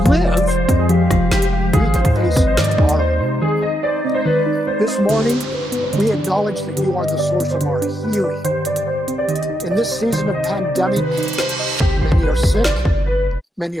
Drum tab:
HH |x-----------------x-----------------x-----------x-----------x-----------------x-----------------|x-----------x-----x-----------------x-----------x---x---x---------x-----------------------------|------------------------------------------------------------------------------------------------|x-----------x-----x-----------------x-----------x---x---x---------x-----------------------------|
SD |------------------------------------------------------------r-----------o-----------------------|------------------------------------------------o-----------------------------------------------|------------------------------------------------------------------------------------------------|------------------------------------------------------------------------------------------------|
BD |o-----------------------------------o-----------------------o-----------------------------------|o-----------------o-----------------o-----------------------o-----------------------------------|------------------------------------------------------------------------------------------------|------------------------------------------------------------------------------------------------|

HH |x-----------------x-----------------x-----------x-----------x-----------------x-----------------|x-----------x-----x-----------------x-----------x---x---x---------x-----------------------------|x-----------------x-----------------x-----------x-----------x--x--x--x--------x-----------------|------------------------------------------------------------------------------------------------|
SD |------------------------------------------------------------------------------------------------|------------------------------------------------------------------------------------------------|------------------------------------------------------------------------o-----------------------|------------------------------------------------o-----------------------------------------------|
BD |------------------------------------------------------------------------------------------------|------------------------------------------------------------------------------------------------|------------------------------------------------------------------------------------------------|o-----------------o-----------------o-----------------------o-----------------------------------|